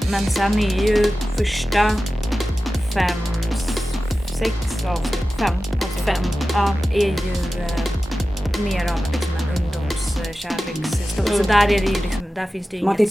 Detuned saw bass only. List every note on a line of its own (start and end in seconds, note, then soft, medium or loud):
0.02 0.86 A1 loud
0.87 1.71 E1 medium
1.72 2.22 G1 loud
2.23 2.73 A1 loud
2.74 3.58 A1 loud
3.60 4.44 E1 loud
4.45 4.95 A1 loud
4.96 5.46 E1 loud
5.47 6.31 G1 loud
6.32 7.16 D2 medium
7.18 7.67 F1 loud
7.69 8.19 G1 loud
8.20 9.04 G1 loud
9.05 9.89 D2 loud
9.90 10.24 G1 loud
10.93 11.77 A1 loud
11.78 12.20 E1 loud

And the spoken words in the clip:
Men sen är ju första fem, sex avsnitt, fem avsnitt. Fem. Ja, är ju eh, mer av en, liksom en ungdomskärlekshistoria. Mm. Så där är det ju liksom, där finns det ju Om man inget...